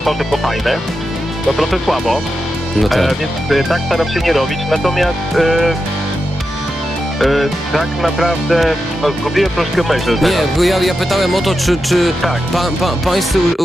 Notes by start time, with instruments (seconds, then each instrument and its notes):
0.04 picked electric bass A1, distorted electric guitar A2 E3, clean electric guitar E3 A3 C4 E4, lead electric guitar G5, crash
0.19 lead electric guitar E5
0.31 picked electric bass A1, distorted electric guitar A2 E3, lead electric guitar D5, muted clean electric guitar stroke, crash
0.48 lead electric guitar C5
0.59 picked electric bass A1, distorted electric guitar A2 E3 A3, clean electric guitar E3 A3 C4 E4, lead electric guitar A4, kick, crash
0.76 lead electric guitar G4
0.87 picked electric bass A1, distorted electric guitar A2 E3, lead electric guitar E4, muted clean electric guitar stroke, snare, crash
1.01 clean electric guitar E3 A3 C4 E4
1.14 picked electric bass A1, distorted electric guitar A2 E3, lead electric guitar E4, crash
1.28 clean electric guitar E3 A3 C4 E4, snare
1.43 picked electric bass E1, distorted electric guitar A2 E3 A3, crash
1.56 muted clean electric guitar stroke
1.71 picked electric bass F1, distorted electric guitar F2 C3 F3, kick, crash
1.98 picked electric bass F1, distorted electric guitar F2 C3, crash
2.11 muted clean electric guitar stroke
2.25 picked electric bass F1, distorted electric guitar F2 C3 F3, clean electric guitar F3 A3 C4 F4, crash
2.54 picked electric bass F1, distorted electric guitar F2 C3, muted clean electric guitar stroke, crash
2.80 picked electric bass F1, distorted electric guitar F2 C3, clean electric guitar F3 A3 C4 F4, kick, crash
3.09 picked electric bass F1, distorted electric guitar F2 C3 F3, muted clean electric guitar stroke, snare, crash
3.24 clean electric guitar F3 A3 C4 F4
3.36 picked electric bass F1, distorted electric guitar F2 C3, lead electric guitar G5, crash
3.49 clean electric guitar F3 A3 C4 F4, lead electric guitar F5
3.64 picked electric bass F1, distorted electric guitar F2 C3, lead electric guitar G5, crash
3.78 lead electric guitar G5, muted clean electric guitar stroke
3.92 picked electric bass F1, distorted electric guitar F2 C3, lead electric guitar F5, crash
4.06 lead electric guitar G5
4.19 picked electric bass G1, distorted electric guitar G2 D3 G3, lead electric guitar G5, kick, crash
4.34 muted clean electric guitar stroke
4.47 picked electric bass G1, distorted electric guitar G2 D3, clean electric guitar G3 B3 D4 G4, crash
4.75 picked electric bass G1, distorted electric guitar G2 D3, muted clean electric guitar stroke, crash
5.03 picked electric bass G1, distorted electric guitar G2 D3 G3, clean electric guitar G3 B3 D4 G4, kick, crash
5.31 picked electric bass G1, distorted electric guitar G2 D3, muted clean electric guitar stroke, snare, crash
5.44 clean electric guitar G3 B3 D4 G4
5.58 picked electric bass G1, distorted electric guitar G2 D3, crash
5.73 clean electric guitar G3 B3 D4 G4, snare
5.86 picked electric bass G1, distorted electric guitar G2 D3 G3, crash
6.00 muted clean electric guitar stroke
6.13 picked electric bass G1, distorted electric guitar G2 D3, crash
6.40 picked electric bass D2, distorted electric guitar D3 A3 D4, lead electric guitar D6, kick, crash
6.54 muted clean electric guitar stroke
6.68 picked electric bass D2, clean electric guitar D3 A3 C4 F4, distorted electric guitar D3 A3 D4, lead electric guitar C6, crash
6.83 lead electric guitar A5
6.96 picked electric bass D2, distorted electric guitar D3 A3, lead electric guitar G5, muted clean electric guitar stroke, crash
7.11 lead electric guitar D5
7.23 picked electric bass D2, distorted electric guitar D3 A3, clean electric guitar D3 A3 C4 F4, lead electric guitar C5, kick, crash
7.39 lead electric guitar A4
7.51 picked electric bass D2, distorted electric guitar D3 A3 D4, lead electric guitar G4, snare, crash
7.65 clean electric guitar D3 A3 C4 F4, lead electric guitar D4
7.79 picked electric bass D2, distorted electric guitar D3 A3, lead electric guitar D4, crash
7.93 clean electric guitar D3 A3 C4 F4
8.06 picked electric bass D2, distorted electric guitar D3 A3, crash
8.22 muted clean electric guitar stroke
8.35 picked electric bass D2, distorted electric guitar D3 A3, crash
8.61 picked electric bass A1, distorted electric guitar A2, overdriven electric guitar E3 A3, kick, crash
8.65 distorted electric guitar E3 A3
8.77 muted clean electric guitar stroke
8.90 picked electric bass A1, distorted electric guitar A2 E3, clean electric guitar E3 A3 C4 E4, crash
9.18 picked electric bass A1, distorted electric guitar A2 E3, muted clean electric guitar stroke, crash
9.45 picked electric bass A1, distorted electric guitar A2 E3 A3, clean electric guitar E3 A3 C4 E4, kick, crash
9.73 picked electric bass A1, distorted electric guitar A2 E3, muted clean electric guitar stroke, snare, crash
9.86 clean electric guitar E3 A3 C4 E4
10.00 picked electric bass A1, distorted electric guitar A2 E3, lead electric guitar A5, crash
10.15 clean electric guitar E3 A3 C4 E4, lead electric guitar G5
10.27 picked electric bass E1, distorted electric guitar A2 E3 A3, lead electric guitar A5, crash
10.43 lead electric guitar G5, muted clean electric guitar stroke
10.55 picked electric bass F1, distorted electric guitar F2 C3 F3, lead electric guitar F5, kick, crash
10.83 picked electric bass F1, distorted electric guitar F2 C3, crash
10.97 muted clean electric guitar stroke
11.10 picked electric bass F1, distorted electric guitar F2 C3 F3, clean electric guitar F3 A3 C4 F4, crash
11.38 picked electric bass F1, distorted electric guitar F2 C3, muted clean electric guitar stroke, crash
11.65 picked electric bass D2, distorted electric guitar F2 C3, clean electric guitar F3 A3 C4 F4, kick, crash
11.92 picked electric bass E1, distorted electric guitar E2 B2 E3, muted clean electric guitar stroke, snare, crash
12.07 clean electric guitar E3 A3 B3 E4
12.20 picked electric bass E1, distorted electric guitar E2 B2, crash
12.35 clean electric guitar E3 A3 B3 E4, snare
12.47 picked electric bass E1, distorted electric guitar E2 B2, crash
12.63 muted clean electric guitar stroke
12.76 picked electric bass E1, distorted electric guitar E2 B2, crash
13.03 picked electric bass A1, distorted electric guitar A2 E3 A3 C4 E4, lead electric guitar C4, kick, crash
13.29 picked electric bass A1, distorted electric guitar E3 A3 C4, lead electric guitar D4, kick, crash
13.33 distorted electric guitar E4
13.45 distorted electric guitar A3 C4 E4